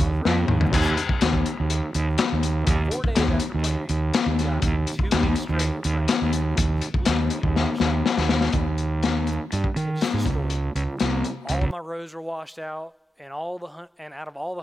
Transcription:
0.00 0.20 D#2 medium
0.00 closed hi-hat medium
0.25 0.47 F2 medium
0.25 snare medium
0.48 0.70 D#2 medium
0.48 mid tom medium
0.61 floor tom medium
0.73 0.94 D#2 medium
0.73 kick loud
0.73 closed hi-hat medium
0.73 crash medium
0.97 closed hi-hat medium
1.09 kick medium
1.21 1.42 D#2 medium
1.21 snare loud
1.21 closed hi-hat medium
1.33 kick medium
1.46 closed hi-hat medium
1.60 1.80 D#2 medium
1.70 closed hi-hat medium
1.94 2.15 D#2 medium
1.94 closed hi-hat medium
2.18 snare loud
2.18 closed hi-hat medium
2.32 2.63 D#2 medium
2.43 closed hi-hat medium
2.67 2.88 D#2 medium
2.67 kick loud
2.67 closed hi-hat medium
2.91 closed hi-hat medium
3.04 kick medium
3.16 3.38 D#2 medium
3.16 snare loud
3.16 closed hi-hat loud
3.28 kick medium
3.40 closed hi-hat medium
3.54 3.74 D#2 medium
3.64 closed hi-hat medium
3.89 4.10 D#2 medium
3.89 closed hi-hat medium
4.14 snare loud
4.14 closed hi-hat medium
4.26 4.57 D#2 medium
4.39 snare soft
4.39 closed hi-hat medium
4.62 4.84 D#2 medium
4.62 kick loud
4.62 closed hi-hat medium
4.87 closed hi-hat medium
4.99 kick medium
5.11 5.33 D#2 loud
5.11 snare loud
5.11 closed hi-hat medium
5.23 kick medium
5.36 closed hi-hat medium
5.49 5.69 D#2 medium
5.59 closed hi-hat medium
5.84 6.05 D#2 medium
5.84 closed hi-hat medium
6.08 snare loud
6.08 closed hi-hat medium
6.22 6.53 D#2 medium
6.33 closed hi-hat medium
6.57 6.79 D#2 medium
6.57 kick loud
6.57 closed hi-hat medium
6.82 closed hi-hat medium
6.94 kick medium
7.05 7.28 D#2 medium
7.05 snare loud
7.05 closed hi-hat medium
7.30 closed hi-hat medium
7.43 7.64 D#2 medium
7.43 kick medium
7.56 snare medium
7.80 8.01 D#2 medium
7.80 snare medium
8.06 snare medium
8.17 8.49 D#2 medium
8.17 snare medium
8.29 snare medium
8.41 snare medium
8.52 9.37 D#2 medium
8.52 kick medium
8.52 closed hi-hat medium
8.78 closed hi-hat soft
9.03 snare medium
9.03 closed hi-hat medium
9.27 closed hi-hat soft
9.52 9.63 G2 medium
9.52 closed hi-hat medium
9.64 kick medium
9.76 9.97 D#3 medium
9.76 closed hi-hat soft
10.01 snare medium
10.01 closed hi-hat medium
10.13 10.24 G#2 medium
10.26 10.68 C#2 medium
10.26 kick medium
10.26 closed hi-hat medium
10.50 closed hi-hat medium
10.75 10.85 C#2 medium
10.75 closed hi-hat soft
11.00 11.21 C2 medium
11.00 snare medium
11.00 closed hi-hat medium
11.24 closed hi-hat medium
11.49 11.70 C#2 medium
11.49 closed hi-hat medium
11.61 kick medium

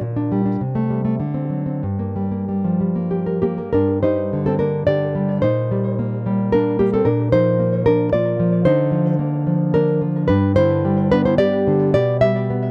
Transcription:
0.01 0.58 A#2 medium
0.16 0.44 D4 medium
0.32 0.61 G3 medium
0.46 0.60 D4 soft
0.61 1.18 C3 medium
0.75 1.03 A3 soft
0.90 1.20 G3 soft
1.05 1.19 A3 soft
1.20 1.82 D3 medium
1.34 1.65 C4 soft
1.50 1.83 F#3 soft
1.66 1.83 C4 soft
1.83 3.70 G2 medium
1.99 2.30 A#3 soft
2.16 2.47 G3 soft
2.31 2.80 A#3 soft
2.49 2.79 G3 soft
2.64 3.59 F3 soft
2.80 3.41 G3 soft
2.95 3.42 A#3 soft
3.11 3.41 G4 soft
3.26 3.57 A#4 soft
3.42 3.72 A#3 soft
3.42 3.74 G4 medium
3.58 3.71 A#4 soft
3.73 5.38 G2 medium
3.73 4.01 D4 medium
3.73 4.01 A#4 medium
4.03 4.59 G3 soft
4.03 4.43 D#4 medium
4.03 4.44 C5 medium
4.33 4.86 D3 soft
4.46 4.59 C4 medium
4.46 4.58 A4 medium
4.59 5.42 A#3 soft
4.59 4.85 D4 medium
4.59 4.85 A#4 medium
4.87 5.43 D3 soft
4.87 5.39 G4 medium
4.87 5.40 D5 medium
5.15 5.43 G3 soft
5.42 7.03 A#2 medium
5.42 6.50 D#4 medium
5.42 6.49 C5 loud
5.71 6.25 G3 soft
5.99 6.52 A#3 soft
6.26 6.79 G3 medium
6.52 6.79 A#3 medium
6.52 6.79 D4 medium
6.52 6.79 A#4 medium
6.79 7.06 G3 soft
6.79 6.93 A#3 medium
6.79 6.93 G4 medium
6.94 7.07 C4 medium
6.94 7.07 A4 medium
7.05 8.62 A#2 medium
7.05 7.31 D4 medium
7.05 7.32 A#4 loud
7.32 7.86 F3 medium
7.32 7.84 D#4 medium
7.32 7.85 C5 loud
7.59 8.12 A#3 soft
7.86 8.38 F3 medium
7.86 8.12 D4 medium
7.86 8.12 A#4 medium
8.13 8.65 A#3 medium
8.13 8.63 F4 medium
8.13 8.64 D5 loud
8.40 8.66 F3 medium
8.65 10.26 D3 medium
8.65 9.70 D#4 medium
8.65 9.70 C5 loud
8.91 9.19 F3 medium
9.19 9.73 A#3 medium
9.47 10.00 F3 medium
9.74 10.29 A#3 medium
9.74 10.00 D4 medium
9.74 10.01 A#4 medium
10.01 10.30 F3 medium
10.28 11.90 G2 medium
10.28 10.55 D4 medium
10.28 10.55 B4 loud
10.56 11.39 D3 medium
10.56 11.09 E4 medium
10.56 11.09 C5 loud
10.85 11.38 G3 medium
11.12 11.94 B3 medium
11.12 11.25 D4 medium
11.12 11.25 B4 loud
11.25 11.39 E4 medium
11.25 11.38 C5 loud
11.38 11.94 G3 medium
11.38 11.90 G4 medium
11.38 11.91 D5 loud
11.67 11.95 D3 medium
11.94 12.71 B2 medium
11.94 12.20 G4 medium
11.94 12.21 D5 loud
12.21 12.71 G3 medium
12.21 12.71 G4 medium
12.21 12.71 E5 loud
12.50 12.71 B3 medium

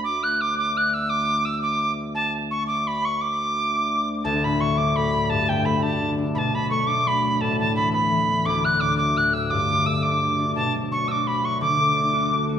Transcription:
0.04 4.23 D2 medium
0.04 0.24 D6 loud
0.23 0.42 F#6 medium
0.41 0.57 D6 medium
0.58 0.78 D6 medium
0.77 0.95 F#6 medium
0.94 1.11 E6 medium
1.09 1.46 D6 loud
1.45 1.61 E6 medium
1.62 1.92 D6 medium
2.14 2.32 A5 medium
2.51 2.66 C#6 medium
2.67 2.88 D6 medium
2.87 3.06 B5 medium
3.05 3.22 C#6 medium
3.21 4.09 D6 medium
4.24 8.43 D2 medium
4.24 5.35 D2 medium
4.24 4.45 A5 medium
4.44 4.65 A2 soft
4.44 4.62 B5 medium
4.60 5.00 D3 soft
4.60 4.79 C#6 medium
4.77 5.12 F#3 soft
4.77 4.97 D6 medium
4.96 5.35 A2 soft
4.96 5.31 B5 medium
5.13 5.35 F#3 medium
5.29 6.40 G2 medium
5.29 5.50 A5 loud
5.49 6.01 D3 soft
5.49 5.66 G5 medium
5.65 6.70 A3 medium
5.65 5.84 B5 medium
5.82 6.18 D4 medium
5.82 6.11 A5 medium
6.02 6.40 D3 soft
6.18 6.87 D4 soft
6.35 7.45 B2 medium
6.35 6.56 A5 medium
6.35 6.39 B5 medium
6.54 7.04 F#3 soft
6.54 6.70 B5 medium
6.70 7.75 A3 soft
6.70 6.88 C#6 medium
6.87 7.23 D4 soft
6.87 7.08 D6 medium
7.06 7.45 F#3 soft
7.06 7.42 B5 medium
7.23 10.03 D4 soft
7.41 8.50 A2 medium
7.41 7.59 A5 loud
7.59 8.10 E3 soft
7.59 7.75 A5 medium
7.76 9.85 A3 medium
7.76 7.91 B5 medium
7.92 8.27 B3 medium
7.92 8.47 B5 medium
8.11 8.50 E3 soft
8.28 11.38 B3 soft
8.44 12.58 D2 medium
8.44 9.55 D2 medium
8.44 8.66 D6 loud
8.64 8.85 A2 soft
8.64 8.82 F#6 loud
8.80 9.20 D3 soft
8.80 8.97 D6 loud
8.97 9.32 F#3 medium
8.97 9.18 D6 loud
9.17 9.55 A2 soft
9.17 9.35 F#6 medium
9.33 9.55 F#3 medium
9.33 9.52 E6 medium
9.50 10.60 G2 medium
9.50 9.87 D6 loud
9.70 10.21 D3 soft
9.86 11.80 A3 medium
9.86 10.04 E6 medium
10.02 10.38 D4 soft
10.02 10.54 D6 medium
10.22 10.60 D3 soft
10.39 10.91 D4 soft
10.55 11.65 B2 medium
10.55 10.73 A5 loud
10.75 11.25 F#3 soft
10.92 11.96 D4 medium
10.92 11.09 C#6 medium
11.08 11.43 F#4 medium
11.08 11.28 D6 medium
11.08 11.12 E6 medium
11.26 11.65 F#3 soft
11.26 11.46 B5 medium
11.44 12.13 F#4 soft
11.44 11.60 C#6 medium
11.61 12.58 D3 medium
11.61 12.45 D6 medium
11.80 12.32 A3 soft
11.96 12.58 D4 medium
12.13 12.49 F#4 medium
12.33 12.58 A3 soft
12.49 12.58 F#4 soft

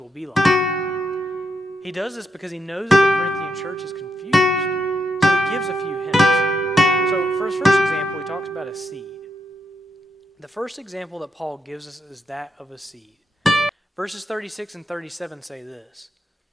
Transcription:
0.36 0.51 G4 soft
0.45 2.90 F#4 soft
2.91 4.39 G4 medium
4.33 5.28 F#4 medium
5.22 6.19 G4 medium
6.14 7.91 B4 soft
6.19 6.83 G4 medium
6.77 7.71 F#4 medium
7.65 10.30 G4 medium
13.46 13.69 D5 medium

